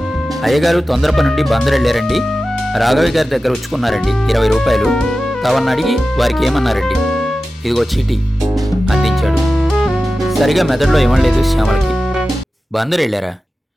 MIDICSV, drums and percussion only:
0, 0, Header, 1, 2, 480
1, 0, Start_track
1, 0, Key_signature, 5, "minor"
1, 0, Tempo, 485830
1, 1103, Time_signature, 4, 2, 24, 8
1, 8784, Key_signature, 4, "minor"
1, 12285, End_track
2, 0, Start_track
2, 0, Title_t, "Drums"
2, 294, Note_on_c, 9, 38, 51
2, 392, Note_off_c, 9, 38, 0
2, 455, Note_on_c, 9, 38, 77
2, 554, Note_off_c, 9, 38, 0
2, 621, Note_on_c, 9, 38, 57
2, 622, Note_on_c, 9, 44, 46
2, 720, Note_off_c, 9, 38, 0
2, 721, Note_off_c, 9, 44, 0
2, 943, Note_on_c, 9, 36, 68
2, 943, Note_on_c, 9, 49, 66
2, 1042, Note_off_c, 9, 36, 0
2, 1042, Note_off_c, 9, 49, 0
2, 1102, Note_on_c, 9, 36, 29
2, 1201, Note_off_c, 9, 36, 0
2, 1432, Note_on_c, 9, 38, 42
2, 1530, Note_off_c, 9, 38, 0
2, 1590, Note_on_c, 9, 44, 47
2, 1590, Note_on_c, 9, 51, 60
2, 1688, Note_off_c, 9, 44, 0
2, 1688, Note_off_c, 9, 51, 0
2, 1907, Note_on_c, 9, 51, 44
2, 2005, Note_off_c, 9, 51, 0
2, 2065, Note_on_c, 9, 36, 30
2, 2067, Note_on_c, 9, 51, 55
2, 2164, Note_off_c, 9, 36, 0
2, 2166, Note_off_c, 9, 51, 0
2, 2548, Note_on_c, 9, 44, 51
2, 2548, Note_on_c, 9, 51, 61
2, 2647, Note_off_c, 9, 44, 0
2, 2647, Note_off_c, 9, 51, 0
2, 3025, Note_on_c, 9, 36, 34
2, 3026, Note_on_c, 9, 51, 57
2, 3124, Note_off_c, 9, 36, 0
2, 3125, Note_off_c, 9, 51, 0
2, 3505, Note_on_c, 9, 44, 47
2, 3505, Note_on_c, 9, 51, 63
2, 3604, Note_off_c, 9, 44, 0
2, 3604, Note_off_c, 9, 51, 0
2, 3985, Note_on_c, 9, 36, 29
2, 3985, Note_on_c, 9, 51, 47
2, 4084, Note_off_c, 9, 36, 0
2, 4084, Note_off_c, 9, 51, 0
2, 4465, Note_on_c, 9, 44, 57
2, 4465, Note_on_c, 9, 51, 61
2, 4564, Note_off_c, 9, 44, 0
2, 4564, Note_off_c, 9, 51, 0
2, 4785, Note_on_c, 9, 51, 44
2, 4884, Note_off_c, 9, 51, 0
2, 4945, Note_on_c, 9, 36, 33
2, 4945, Note_on_c, 9, 51, 56
2, 5044, Note_off_c, 9, 36, 0
2, 5044, Note_off_c, 9, 51, 0
2, 5425, Note_on_c, 9, 44, 57
2, 5425, Note_on_c, 9, 51, 65
2, 5524, Note_off_c, 9, 44, 0
2, 5524, Note_off_c, 9, 51, 0
2, 5748, Note_on_c, 9, 51, 41
2, 5847, Note_off_c, 9, 51, 0
2, 5905, Note_on_c, 9, 36, 28
2, 5907, Note_on_c, 9, 51, 49
2, 6004, Note_off_c, 9, 36, 0
2, 6006, Note_off_c, 9, 51, 0
2, 6384, Note_on_c, 9, 44, 61
2, 6384, Note_on_c, 9, 51, 65
2, 6483, Note_off_c, 9, 44, 0
2, 6483, Note_off_c, 9, 51, 0
2, 6864, Note_on_c, 9, 36, 33
2, 6865, Note_on_c, 9, 51, 60
2, 6963, Note_off_c, 9, 36, 0
2, 6964, Note_off_c, 9, 51, 0
2, 7343, Note_on_c, 9, 44, 54
2, 7343, Note_on_c, 9, 51, 58
2, 7442, Note_off_c, 9, 44, 0
2, 7442, Note_off_c, 9, 51, 0
2, 7665, Note_on_c, 9, 51, 62
2, 7764, Note_off_c, 9, 51, 0
2, 7820, Note_on_c, 9, 36, 30
2, 7919, Note_off_c, 9, 36, 0
2, 8297, Note_on_c, 9, 44, 65
2, 8396, Note_off_c, 9, 44, 0
2, 8459, Note_on_c, 9, 38, 56
2, 8558, Note_off_c, 9, 38, 0
2, 8616, Note_on_c, 9, 47, 71
2, 8715, Note_off_c, 9, 47, 0
2, 8776, Note_on_c, 9, 49, 77
2, 8778, Note_on_c, 9, 36, 73
2, 8874, Note_off_c, 9, 49, 0
2, 8877, Note_off_c, 9, 36, 0
2, 9254, Note_on_c, 9, 38, 75
2, 9255, Note_on_c, 9, 44, 50
2, 9255, Note_on_c, 9, 51, 69
2, 9353, Note_off_c, 9, 38, 0
2, 9354, Note_off_c, 9, 44, 0
2, 9354, Note_off_c, 9, 51, 0
2, 9581, Note_on_c, 9, 51, 61
2, 9680, Note_off_c, 9, 51, 0
2, 9742, Note_on_c, 9, 36, 28
2, 9840, Note_off_c, 9, 36, 0
2, 9908, Note_on_c, 9, 38, 28
2, 10007, Note_off_c, 9, 38, 0
2, 10065, Note_on_c, 9, 38, 43
2, 10164, Note_off_c, 9, 38, 0
2, 10229, Note_on_c, 9, 38, 70
2, 10230, Note_on_c, 9, 44, 52
2, 10230, Note_on_c, 9, 51, 74
2, 10328, Note_off_c, 9, 38, 0
2, 10329, Note_off_c, 9, 44, 0
2, 10329, Note_off_c, 9, 51, 0
2, 10554, Note_on_c, 9, 51, 46
2, 10653, Note_off_c, 9, 51, 0
2, 10704, Note_on_c, 9, 36, 34
2, 10707, Note_on_c, 9, 51, 70
2, 10803, Note_off_c, 9, 36, 0
2, 10805, Note_off_c, 9, 51, 0
2, 11027, Note_on_c, 9, 36, 85
2, 11029, Note_on_c, 9, 49, 78
2, 11126, Note_off_c, 9, 36, 0
2, 11128, Note_off_c, 9, 49, 0
2, 11185, Note_on_c, 9, 44, 57
2, 11284, Note_off_c, 9, 44, 0
2, 11509, Note_on_c, 9, 51, 46
2, 11608, Note_off_c, 9, 51, 0
2, 11664, Note_on_c, 9, 36, 27
2, 11667, Note_on_c, 9, 51, 57
2, 11763, Note_off_c, 9, 36, 0
2, 11766, Note_off_c, 9, 51, 0
2, 12144, Note_on_c, 9, 38, 76
2, 12145, Note_on_c, 9, 44, 57
2, 12145, Note_on_c, 9, 51, 66
2, 12243, Note_off_c, 9, 38, 0
2, 12244, Note_off_c, 9, 44, 0
2, 12244, Note_off_c, 9, 51, 0
2, 12285, End_track
0, 0, End_of_file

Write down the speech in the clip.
అయ్యగారు తొందరప నుండి బందరెళ్ళారండి. రాఘవి గారి దగ్గర ఉచ్చుకున్నారండి. ఇరవై రూపాయలు. తవన్నడిగి వారికి ఏమన్నారండి ఇదిగో చీటీ అందించాడు. సరిగా మెదడులో ఇవ్వలేదు శ్యామలకి. బందరెళ్ళారా